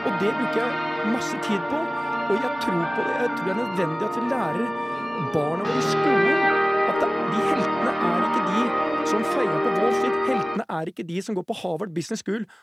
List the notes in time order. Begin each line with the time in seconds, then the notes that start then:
0.01 A#1 A#2 D#3 D#4 D#5 F5 A#5
0.10 A#2
0.17 A#2
0.25 F2 A#2 A#5
0.48 A#3 D6
0.73 F4 F6
0.77 A#2
0.85 A#2
0.95 A#4 D6
1.01 A#2
1.10 A#2
1.16 A#2 F4 A#5
1.26 A#2
1.33 A#2
1.40 A#2 D3 D4 D5 F5
1.44 A#4
1.48 A#2
1.56 A#2
1.64 A#2 A#3 A#5
1.75 A#2
1.81 A#2
1.87 F2 A#2 D6
1.97 A#2
2.06 A#2
2.10 A#2 A#3 F6
2.21 A#2
2.31 F2 A#2 D6
2.39 A#2
2.46 A#2
2.56 A#2 A#3 A#5
2.64 A#2
2.73 A#2
2.79 F1 A#1 A#2 F5 G5
2.90 A#2
2.98 A#2
3.03 F2 A#2 A#5
3.14 A#2
3.24 A#2 A#3 D6
3.30 A#2 F5
3.40 A#2
3.49 A#2 F6
3.55 A#2 F4
3.65 A#2
3.74 A#2 A#4 D#5 D6
3.83 A#2
3.91 A#2
4.00 A#2 F4 A#5
4.09 A#2
4.18 A#2
4.26 A#2 A#4 D5 F5
4.33 A#2
4.42 A#2
4.49 A#2 A#3 A#5
4.59 A#2
4.66 A#2
4.74 F2 A#2 D6
4.81 A#2
4.91 A#2
4.97 A#2 A#3 F6
5.07 A#2
5.14 A#2 G#4
5.20 F2 D6
5.24 A#2
5.32 A#2
5.40 A#2 A#3 F4 A#5
5.47 A#2
5.56 A#2
5.60 G4 D#5
5.64 D#2 D#3 G3 A#4 D#5, concert bass drum, crash
5.85 A#2 D#5
6.07 A#3 G5
6.28 D#4 A#5
6.48 A#4 D#5 G5
6.71 D#4 D#5
6.92 G#4 A#4 D#5
7.14 A#3 F4 D#5
7.32 G4
7.38 A#2 G5
7.57 A#3 D#4 A#5
7.76 A#2 F4 G5
7.99 A#3 D#5
8.18 D#2 D#4 A#4
8.40 A#2 D4 D#5
8.59 A#3 C4 G5
8.79 D#4 A#5
8.85 D4
9.00 A#4 G5
9.06 D#4
9.22 D#4 D#5
9.26 F4
9.42 G4 A#4
9.47 A#4
9.63 A#3 D#5
9.85 A#2 G5
10.05 A#3 A#5
10.26 A#2 G5
10.46 A#3 D#5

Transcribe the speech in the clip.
Og det bruker jeg masse tid på, og jeg tror på det. Jeg tror det er nødvendig at vi lærer barna våre i skolen at det, de heltene er ikke de som feila på Wall Street. Heltene er ikke de som går på Harvard Business School